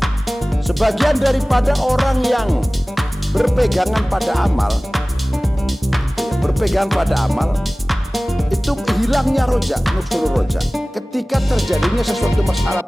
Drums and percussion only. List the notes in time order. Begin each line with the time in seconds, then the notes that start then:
0.03 kick, clap, shaker
0.17 shaker
0.27 open hi-hat, shaker
0.42 shaker
0.52 kick, shaker
0.66 kick, shaker
0.77 open hi-hat, shaker
0.91 shaker
1.01 kick, clap, shaker
1.15 shaker
1.26 open hi-hat, shaker
1.40 shaker
1.51 kick, shaker
1.65 shaker
1.75 open hi-hat, shaker
1.89 shaker
2.00 kick, clap, shaker
2.14 shaker
2.24 open hi-hat, shaker
2.39 shaker
2.49 kick, shaker
2.63 kick, shaker
2.74 open hi-hat, shaker
2.88 shaker
2.98 kick, clap, shaker
3.12 shaker
3.22 open hi-hat, shaker
3.37 shaker
3.47 kick, shaker
3.62 shaker
3.72 open hi-hat, shaker
3.86 shaker
3.96 kick, clap, shaker
4.11 shaker
4.21 open hi-hat, shaker
4.35 shaker
4.46 kick, shaker
4.59 kick, shaker
4.70 open hi-hat, shaker
4.84 shaker
4.95 kick, clap, shaker
5.09 shaker
5.19 open hi-hat, shaker
5.34 shaker
5.44 kick, shaker
5.59 shaker
5.69 open hi-hat, shaker
5.83 shaker
5.93 kick, clap, shaker
6.08 shaker
6.18 open hi-hat, shaker
6.32 shaker
6.42 kick, shaker
6.56 kick, shaker
6.67 open hi-hat, shaker
6.82 shaker
6.92 kick, clap, shaker
7.06 shaker
7.17 open hi-hat, shaker
7.31 shaker
7.41 kick, shaker
7.56 shaker
7.66 open hi-hat, shaker
7.80 shaker
7.90 kick, clap, shaker
8.04 shaker
8.15 open hi-hat, shaker
8.29 shaker
8.39 kick, shaker
8.53 kick, shaker
8.64 open hi-hat, shaker
8.78 shaker
8.88 kick, clap, shaker
9.03 shaker
9.13 open hi-hat, shaker
9.27 shaker
9.38 kick, shaker
9.52 shaker
9.62 open hi-hat, shaker
9.76 shaker
9.87 kick, clap, shaker
10.01 shaker
10.11 open hi-hat, shaker
10.26 shaker
10.36 kick, shaker
10.50 kick, shaker
10.61 open hi-hat, shaker
10.75 shaker
11.34 kick, crash, shaker
11.48 shaker
11.59 open hi-hat, shaker
11.73 shaker
11.83 kick, clap, shaker
11.98 shaker
12.08 open hi-hat, shaker
12.22 shaker
12.33 kick, shaker
12.46 kick, shaker
12.57 open hi-hat, shaker
12.71 shaker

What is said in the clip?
Sebagian daripada orang yang berpegangan pada amal itu ya berpegang pada amal itu hilangnya roja nuksunur roja ketika terjadinya sesuatu masalah